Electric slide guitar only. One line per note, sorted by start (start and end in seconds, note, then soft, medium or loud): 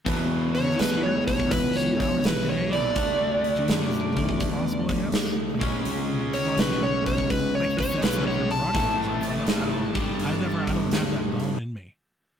0.55 0.78 C#5 medium
0.80 1.02 B4 medium
1.03 1.26 C#5 medium
1.27 1.50 C#5 medium
1.51 1.74 B4 medium
1.76 1.99 C#5 medium
2.02 2.24 C#5 medium
2.26 2.48 B4 medium
2.49 2.72 C#5 medium
2.73 4.85 D5 medium
6.34 6.57 C#5 medium
6.59 6.82 B4 medium
6.83 7.05 C#5 medium
7.07 7.30 C#5 medium
7.30 7.53 B4 medium
7.55 7.78 C#5 medium
7.80 8.02 C#5 medium
8.03 8.26 B4 medium
8.28 8.50 C#5 medium
8.51 10.63 A5 medium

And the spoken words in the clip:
you're just here for eight hours a day and doing as little as possible, I guess. Um, I mean, good on you. Like if that's like your prerogative in life, I don't, I don't, I've never, I don't have that bone in me,